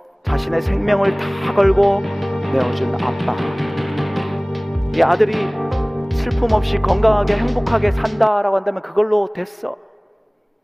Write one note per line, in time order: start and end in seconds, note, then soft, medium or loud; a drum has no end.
0.27 6.46 G2 medium
0.27 0.81 D3 medium
0.27 6.46 G3 medium
0.27 0.82 A#3 medium
0.27 6.46 D4 medium
0.27 0.82 G4 medium
0.27 6.46 A#4 medium
0.27 kick loud
0.27 closed hi-hat medium
0.66 kick medium
0.66 closed hi-hat medium
0.85 2.16 D3 medium
0.85 2.17 A#3 medium
0.85 2.18 G4 medium
1.05 snare loud
1.05 closed hi-hat medium
1.25 closed hi-hat soft
1.44 snare medium
1.44 closed hi-hat medium
1.64 kick medium
1.83 closed hi-hat medium
2.04 snare soft
2.21 2.36 D3 medium
2.21 2.37 A#3 medium
2.21 2.37 G4 medium
2.21 closed hi-hat medium
2.41 3.33 D3 medium
2.41 3.34 A#3 medium
2.41 3.35 G4 medium
2.41 snare soft
2.60 snare loud
2.60 closed hi-hat medium
2.81 closed hi-hat soft
2.99 snare loud
2.99 closed hi-hat medium
3.19 snare medium
3.19 closed hi-hat medium
3.38 3.92 D3 medium
3.38 3.93 A#3 medium
3.38 3.93 G4 medium
3.38 snare medium
3.38 closed hi-hat medium
3.58 snare medium
3.58 closed hi-hat medium
3.77 snare loud
3.77 closed hi-hat medium
3.96 5.28 D3 medium
3.96 5.29 A#3 medium
3.96 5.29 G4 medium
3.96 snare medium
3.96 closed hi-hat medium
4.16 snare loud
4.16 closed hi-hat medium
4.16 tabla na medium
4.55 closed hi-hat medium
4.75 kick medium
4.94 closed hi-hat medium
5.14 closed hi-hat soft
5.33 5.48 D3 medium
5.33 5.48 A#3 medium
5.33 5.49 G4 medium
5.33 snare loud
5.33 closed hi-hat medium
5.52 6.45 D3 medium
5.52 6.45 A#3 medium
5.52 6.46 G4 medium
5.71 kick medium
5.71 closed hi-hat medium
5.71 tabla na medium
6.11 kick medium
6.11 closed hi-hat medium
6.31 kick loud
6.31 closed hi-hat medium
6.49 7.63 G1 medium
6.49 7.04 D3 medium
6.49 7.04 A#3 medium
6.49 7.04 G4 medium
6.49 kick loud
6.49 closed hi-hat medium
6.89 kick medium
6.89 closed hi-hat medium
7.08 8.27 D3 medium
7.08 8.27 A#3 medium
7.08 8.27 G4 medium
7.27 snare loud
7.27 closed hi-hat medium
7.48 closed hi-hat soft
7.66 7.84 G1 medium
7.66 snare medium
7.66 closed hi-hat medium
7.87 kick medium
8.05 closed hi-hat medium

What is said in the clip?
자신의 생명을 다 걸고 내어준 아빠. 이 아들이 슬픔 없이 건강하게 행복하게 산다라고 한다면 그걸로 됐어.